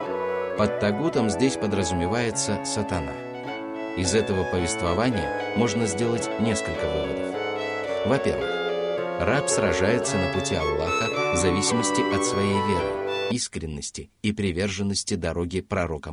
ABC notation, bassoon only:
X:1
M:3/4
L:1/8
Q:1/4=109
K:A
V:1 name="Bassoon" clef=bass
F,,2 B,,2 E,,2 | A,,2 C,2 B,,2 | A,,2 B,,2 A,,2 | G,,2 E,,2 A,,2 |
F,,2 G,,2 F,,2 | ^E,,2 ^E,2 F,,2 | [K:Amix] C,2 C,,2 D,2 | G,,2 B,,2 G,,2 |]